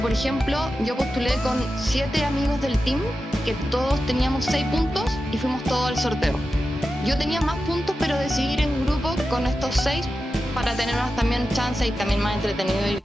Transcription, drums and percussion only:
0.11 kick
0.41 kick, crash
0.99 snare, crash
1.29 kick, crash
1.58 crash
1.87 kick
2.16 snare, crash
2.45 kick
2.74 kick, crash
3.33 snare, crash
3.91 kick, crash
4.20 kick
4.48 snare, crash
4.78 kick
5.07 kick, crash
5.65 snare, crash
6.23 kick, crash
6.53 kick
6.82 snare, crash
7.12 kick
7.41 kick, crash
8.00 snare, crash
8.58 kick, crash
8.88 kick
9.17 snare, crash
9.46 kick
9.75 kick, crash
10.33 snare, crash
10.63 kick, crash
10.93 crash
11.22 kick
11.50 snare, crash
11.80 kick
11.96 snare
12.09 kick, crash
12.39 snare
12.68 snare, crash

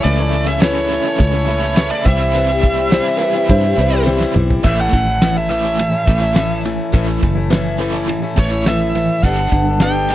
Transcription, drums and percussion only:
0.05 closed hi-hat
0.34 closed hi-hat
0.62 snare, closed hi-hat
0.91 closed hi-hat
1.20 kick, closed hi-hat
1.49 closed hi-hat
1.77 snare, closed hi-hat
2.06 kick, closed hi-hat
2.35 closed hi-hat
2.63 kick, closed hi-hat
2.92 snare, closed hi-hat
3.21 closed hi-hat
3.49 kick, closed hi-hat
3.79 closed hi-hat
4.07 high tom
4.21 snare
4.36 mid tom
4.51 floor tom
4.64 kick, crash
4.93 kick, ride
5.22 snare, ride
5.50 ride
5.79 ride
6.07 kick, ride
6.36 snare, ride
6.65 snare, ride
6.94 kick, ride
7.23 kick, ride
7.53 snare, ride
7.81 ride
8.09 ride
8.38 kick, ride
8.66 snare, ride
8.95 snare, ride
9.23 kick, ride
9.52 kick, ride
9.80 snare, ride
10.08 ride

